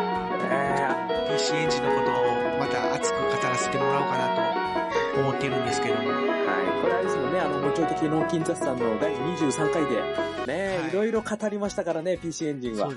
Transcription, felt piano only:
0.12 0.25 F#4 medium
0.30 0.44 F#4 medium
0.51 0.64 E4 medium
0.70 0.83 F#4 medium
0.89 1.03 E4 medium
1.09 1.23 A#4 medium
1.29 1.42 G#4 medium
1.49 1.62 F#4 medium
1.68 1.81 F#4 medium
1.87 2.00 G#4 medium
2.06 2.19 F#4 medium
2.25 2.38 F#4 medium
2.45 2.58 E4 medium
2.65 2.78 F#4 medium
2.83 2.96 E4 medium
3.03 3.16 A#4 medium
3.22 3.35 G#4 medium
3.42 3.55 F#4 medium
3.61 3.74 F#4 medium
3.81 3.93 G#4 medium
4.00 4.12 F#4 medium
4.18 4.31 F#4 medium
4.37 4.50 E4 medium
4.56 4.69 F#4 medium
4.75 4.88 E4 medium
4.95 5.08 A#4 loud
5.13 5.26 G#4 medium
5.33 5.46 F#4 medium
5.52 5.65 F#4 medium
5.71 5.84 G#4 medium
5.90 6.03 F#4 medium
6.09 6.22 F#4 medium
6.28 6.41 E4 medium
6.47 6.61 F#4 medium
6.67 6.80 E4 medium
6.86 6.99 A#4 medium
7.05 7.18 G#4 medium
7.24 7.37 F#4 medium
7.44 7.57 F#4 medium
7.63 7.76 G#4 medium
7.82 7.96 F#4 medium
8.01 8.15 F#4 medium
8.21 8.35 E4 medium
8.41 8.55 F#4 medium
8.61 8.75 E4 medium
8.80 8.94 A#4 medium
9.00 9.14 G#4 medium
9.20 9.33 F#4 medium
9.40 9.54 F#4 medium
9.60 9.73 G#4 medium
9.79 9.92 F#4 medium
9.98 10.11 F#4 medium
10.18 10.31 E4 medium
10.38 10.45 F#4 medium

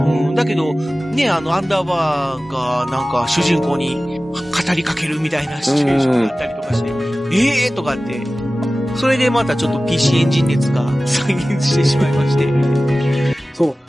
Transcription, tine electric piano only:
0.00 3.34 D#3 medium
0.00 0.27 B4 medium
0.05 3.34 C#4 medium
0.05 3.35 F#4 medium
0.05 2.52 F5 medium
2.79 2.96 A#5 medium
2.79 2.96 D#6 medium
2.97 3.20 G#5 medium
2.97 3.20 C#6 medium
3.21 3.61 F5 medium
3.21 3.60 A#5 medium
3.37 6.67 F3 medium
3.37 6.67 D#4 medium
3.37 6.68 A4 medium
3.41 6.69 C#5 medium
5.47 5.86 G5 medium
5.88 6.27 F5 medium
6.30 6.69 D#5 medium
6.70 9.58 A#2 medium
6.70 9.59 A#3 medium
6.70 9.60 G#4 medium
6.70 9.60 C#5 medium
9.62 10.04 A#2 medium
9.62 10.05 A#3 soft
9.62 10.05 G#4 medium
9.62 10.05 D#5 medium
10.03 12.50 C#3 medium
10.03 12.51 B3 medium
10.03 12.51 F4 medium
10.03 12.52 C#5 medium
12.54 13.33 C#3 medium
12.54 13.33 B3 medium
12.54 13.33 F4 medium
12.54 12.63 B4 soft
12.63 13.33 C#5 medium

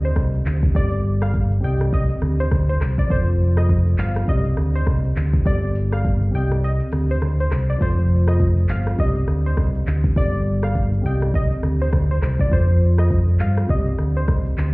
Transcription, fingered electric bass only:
0.16 0.39 C2 loud
0.45 0.68 D2 loud
0.75 1.59 G1 loud
1.63 2.09 C2 loud
2.22 2.45 D2 loud
2.52 2.74 D2 loud
2.81 3.04 C2 loud
3.10 3.95 F1 loud
3.98 4.21 G1 loud
4.28 4.51 C2 loud
4.57 4.80 D2 loud
4.87 5.10 C2 loud
5.16 5.39 D2 medium
5.46 6.30 G1 loud
6.34 6.80 C2 loud
6.93 7.16 D2 medium
7.22 7.45 D2 loud
7.51 7.74 C2 loud
7.81 8.65 F1 loud
8.69 8.92 G1 medium
8.99 9.22 C2 loud
9.28 9.51 D2 loud
9.57 9.80 C2 loud
9.87 10.10 D2 loud
10.16 11.00 G1 loud
11.04 11.50 C2 loud
11.63 11.86 D2 medium
11.93 12.16 D2 loud
12.22 12.52 C2 medium
12.52 13.36 F2 loud
13.40 13.63 G2 medium
13.69 13.92 C2 loud
13.99 14.22 D2 loud
14.28 14.51 C2 medium
14.57 14.74 D2 medium

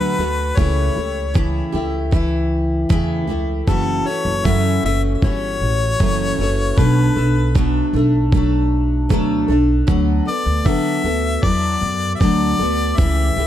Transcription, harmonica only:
0.00 0.59 B4 medium
0.57 1.35 C#5 medium
3.69 4.09 A4 medium
4.07 4.47 C#5 loud
4.46 4.84 E5 medium
4.86 5.02 E5 medium
5.24 6.80 C#5 loud
6.79 7.56 B4 medium
10.28 10.68 D5 medium
10.67 11.45 E5 loud
11.43 12.13 D5 medium
12.15 12.21 E5 medium
12.20 12.99 D5 medium
12.97 13.46 E5 medium

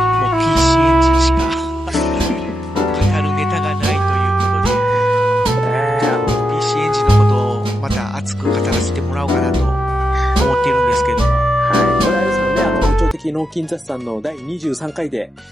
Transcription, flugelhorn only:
0.00 0.35 F#4 medium
0.33 1.95 E4 medium
3.06 3.80 F#4 medium
3.86 4.67 G4 medium
4.66 5.48 B4 medium
5.46 6.29 A4 medium
6.28 7.90 G#4 medium
9.61 10.43 G4 medium
10.41 11.19 B4 medium
11.20 12.05 D5 medium
12.04 12.85 C5 medium
12.83 13.11 A4 medium

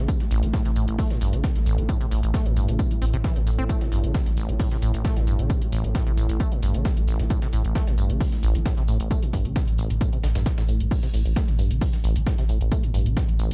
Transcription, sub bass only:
0.31 0.42 A1 loud
0.43 0.53 A1 medium
0.65 0.76 A1 medium
0.76 0.87 A1 loud
0.88 0.98 A1 medium
1.21 1.32 A1 loud
1.33 1.44 A1 medium
1.56 1.66 A1 medium
1.66 1.78 A1 loud
1.78 1.89 A1 medium
2.11 2.23 A1 loud
2.23 2.34 A1 medium
2.46 2.56 A1 medium
2.56 2.68 A1 loud
2.68 2.79 A1 medium
3.02 3.13 A1 loud
3.14 3.24 A1 medium
3.36 3.46 A1 medium
3.47 3.58 A1 medium
3.59 3.69 A1 medium
3.92 4.03 A1 loud
4.04 4.14 A1 medium
4.26 4.36 A1 medium
4.37 4.48 A1 loud
4.49 4.59 A1 medium
4.82 4.93 A1 loud
4.94 5.04 A1 medium
5.16 5.27 A1 medium
5.27 5.38 A1 loud
5.39 5.50 A1 medium
5.72 5.84 A1 loud
5.84 5.95 A1 medium
6.07 6.17 A1 medium
6.17 6.29 A1 loud
6.29 6.40 A1 medium
6.63 6.74 A1 loud
6.74 6.85 A1 medium
6.97 7.07 A1 medium
7.08 7.19 A1 loud
7.20 7.30 A1 medium
7.53 7.64 A1 loud
7.65 7.75 A1 medium
7.87 7.97 A1 medium
7.98 8.09 A1 loud
8.10 8.20 A1 medium
8.43 8.54 A1 loud
8.55 8.65 A1 medium
8.77 8.88 A1 medium
8.88 8.99 A1 loud
9.00 9.10 A1 medium
9.33 9.45 A1 medium
9.45 9.56 A1 medium
9.68 9.78 A1 medium
9.78 9.90 A1 loud
9.90 10.01 A1 medium
10.23 10.35 A1 loud
10.35 10.46 A1 medium
10.58 10.68 A1 medium
10.69 10.80 A1 loud
10.80 10.91 A1 medium
11.14 11.25 A1 medium
11.26 11.36 A1 medium
11.48 11.58 A1 medium
11.59 11.70 A1 loud
11.71 11.81 A1 medium
12.04 12.15 A1 loud
12.16 12.26 A1 medium
12.38 12.48 A1 medium
12.49 12.60 A1 loud
12.61 12.71 A1 medium
12.94 13.05 A1 medium
13.06 13.17 A1 medium
13.29 13.39 A1 medium
13.39 13.51 A1 loud

